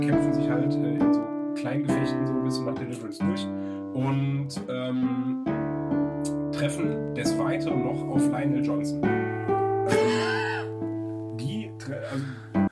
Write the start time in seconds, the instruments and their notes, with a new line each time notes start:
Already playing: nylon-string guitar D3 B3 D4
0.12 nylon-string guitar E4
1.00 nylon-string guitar D4, muted nylon-string guitar stroke
1.88 nylon-string guitar C3 E4
2.76 muted nylon-string guitar stroke
3.20 nylon-string guitar G2
4.56 muted nylon-string guitar stroke
5.02 nylon-string guitar C4
5.46 nylon-string guitar D2 D3 E4
5.91 nylon-string guitar D4
6.83 nylon-string guitar A3
7.25 nylon-string guitar E4
7.70 nylon-string guitar F#4
8.15 nylon-string guitar D4
9.03 nylon-string guitar A2 F#4
9.48 nylon-string guitar G4
9.92 nylon-string guitar A4
10.81 nylon-string guitar E4
12.54 nylon-string guitar G2 E4